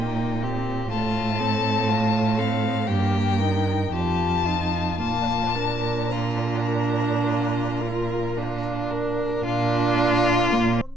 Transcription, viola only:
0, 0, Header, 1, 2, 480
1, 0, Start_track
1, 0, Key_signature, -2, "major"
1, 0, Tempo, 975610
1, 449, Time_signature, 4, 2, 24, 8
1, 931, Tempo, 1023891
1, 1891, Tempo, 1067616
1, 2371, Tempo, 1117318
1, 3811, Tempo, 1063830
1, 4918, End_track
2, 0, Start_track
2, 0, Title_t, "Viola"
2, 0, Program_c, 0, 41
2, 0, Note_on_c, 0, 58, 50
2, 209, Note_on_c, 0, 60, 55
2, 217, Note_off_c, 0, 58, 0
2, 439, Note_off_c, 0, 60, 0
2, 442, Note_on_c, 0, 57, 63
2, 691, Note_on_c, 0, 60, 51
2, 698, Note_off_c, 0, 57, 0
2, 930, Note_on_c, 0, 57, 64
2, 937, Note_off_c, 0, 60, 0
2, 1162, Note_on_c, 0, 60, 60
2, 1169, Note_off_c, 0, 57, 0
2, 1397, Note_off_c, 0, 60, 0
2, 1400, Note_on_c, 0, 58, 60
2, 1641, Note_on_c, 0, 63, 52
2, 1648, Note_off_c, 0, 58, 0
2, 1886, Note_off_c, 0, 63, 0
2, 1888, Note_on_c, 0, 65, 54
2, 2124, Note_on_c, 0, 63, 53
2, 2130, Note_off_c, 0, 65, 0
2, 2363, Note_off_c, 0, 63, 0
2, 2366, Note_on_c, 0, 58, 57
2, 2607, Note_on_c, 0, 62, 44
2, 2613, Note_off_c, 0, 58, 0
2, 2847, Note_off_c, 0, 62, 0
2, 2849, Note_on_c, 0, 62, 75
2, 3575, Note_on_c, 0, 65, 61
2, 3582, Note_off_c, 0, 62, 0
2, 3812, Note_on_c, 0, 62, 57
2, 3819, Note_off_c, 0, 65, 0
2, 4301, Note_off_c, 0, 62, 0
2, 4305, Note_on_c, 0, 62, 92
2, 4786, Note_on_c, 0, 58, 72
2, 4793, Note_off_c, 0, 62, 0
2, 4918, Note_off_c, 0, 58, 0
2, 4918, End_track
0, 0, End_of_file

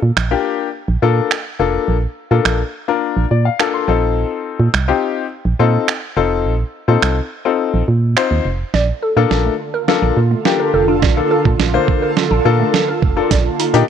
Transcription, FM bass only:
0, 0, Header, 1, 2, 480
1, 0, Start_track
1, 0, Key_signature, -2, "major"
1, 0, Tempo, 571429
1, 1581, Time_signature, 4, 2, 24, 8
1, 11669, End_track
2, 0, Start_track
2, 0, Title_t, "FM bass"
2, 0, Program_c, 0, 39
2, 21, Note_on_c, 0, 46, 95
2, 98, Note_off_c, 0, 46, 0
2, 141, Note_on_c, 0, 34, 95
2, 294, Note_off_c, 0, 34, 0
2, 742, Note_on_c, 0, 34, 100
2, 818, Note_off_c, 0, 34, 0
2, 861, Note_on_c, 0, 46, 91
2, 1014, Note_off_c, 0, 46, 0
2, 1341, Note_on_c, 0, 29, 77
2, 1494, Note_off_c, 0, 29, 0
2, 1581, Note_on_c, 0, 34, 100
2, 1734, Note_off_c, 0, 34, 0
2, 1941, Note_on_c, 0, 46, 96
2, 2018, Note_off_c, 0, 46, 0
2, 2060, Note_on_c, 0, 34, 100
2, 2214, Note_off_c, 0, 34, 0
2, 2660, Note_on_c, 0, 34, 99
2, 2737, Note_off_c, 0, 34, 0
2, 2781, Note_on_c, 0, 46, 91
2, 2934, Note_off_c, 0, 46, 0
2, 3260, Note_on_c, 0, 34, 97
2, 3567, Note_off_c, 0, 34, 0
2, 3860, Note_on_c, 0, 46, 100
2, 3937, Note_off_c, 0, 46, 0
2, 3981, Note_on_c, 0, 36, 102
2, 4134, Note_off_c, 0, 36, 0
2, 4580, Note_on_c, 0, 34, 99
2, 4657, Note_off_c, 0, 34, 0
2, 4700, Note_on_c, 0, 46, 97
2, 4854, Note_off_c, 0, 46, 0
2, 5181, Note_on_c, 0, 29, 93
2, 5421, Note_on_c, 0, 34, 116
2, 5433, Note_off_c, 0, 29, 0
2, 5574, Note_off_c, 0, 34, 0
2, 5781, Note_on_c, 0, 46, 97
2, 5857, Note_off_c, 0, 46, 0
2, 5901, Note_on_c, 0, 36, 89
2, 6054, Note_off_c, 0, 36, 0
2, 6501, Note_on_c, 0, 34, 98
2, 6578, Note_off_c, 0, 34, 0
2, 6620, Note_on_c, 0, 46, 88
2, 6850, Note_off_c, 0, 46, 0
2, 6981, Note_on_c, 0, 39, 88
2, 7057, Note_off_c, 0, 39, 0
2, 7101, Note_on_c, 0, 29, 88
2, 7254, Note_off_c, 0, 29, 0
2, 7340, Note_on_c, 0, 34, 115
2, 7493, Note_off_c, 0, 34, 0
2, 7700, Note_on_c, 0, 46, 93
2, 7777, Note_off_c, 0, 46, 0
2, 7820, Note_on_c, 0, 34, 92
2, 7973, Note_off_c, 0, 34, 0
2, 8420, Note_on_c, 0, 34, 98
2, 8497, Note_off_c, 0, 34, 0
2, 8541, Note_on_c, 0, 46, 96
2, 8694, Note_off_c, 0, 46, 0
2, 9021, Note_on_c, 0, 29, 83
2, 9261, Note_on_c, 0, 34, 114
2, 9273, Note_off_c, 0, 29, 0
2, 9414, Note_off_c, 0, 34, 0
2, 9621, Note_on_c, 0, 46, 98
2, 9698, Note_off_c, 0, 46, 0
2, 9741, Note_on_c, 0, 34, 95
2, 9894, Note_off_c, 0, 34, 0
2, 10341, Note_on_c, 0, 34, 98
2, 10417, Note_off_c, 0, 34, 0
2, 10461, Note_on_c, 0, 46, 94
2, 10614, Note_off_c, 0, 46, 0
2, 10940, Note_on_c, 0, 29, 91
2, 11094, Note_off_c, 0, 29, 0
2, 11181, Note_on_c, 0, 34, 114
2, 11334, Note_off_c, 0, 34, 0
2, 11541, Note_on_c, 0, 46, 99
2, 11617, Note_off_c, 0, 46, 0
2, 11669, End_track
0, 0, End_of_file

